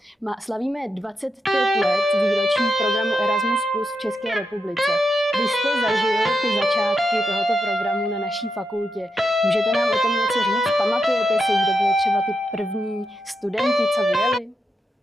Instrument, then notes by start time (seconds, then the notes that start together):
overdriven electric guitar
1.47 G4
1.83 D5
2.58 C5
4.78 D5
5.34 C5
5.53 B4
5.88 A4
6.25 C5
6.62 D5
6.98 F5
9.19 E5
9.75 D5
9.93 C5
10.30 B4
10.66 D5
11.04 E5
11.41 G5
13.59 D5
14.15 C5
14.34 B4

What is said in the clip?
Má, slavíme 25 let výročí programu Erasmus Plus v České republice. Vy jste zažil ty začátky tohoto programu na naší fakultě. Můžete nám o tom něco říct? Pamatujete si, kdo byli třeba ty první studenti, co vyjeli?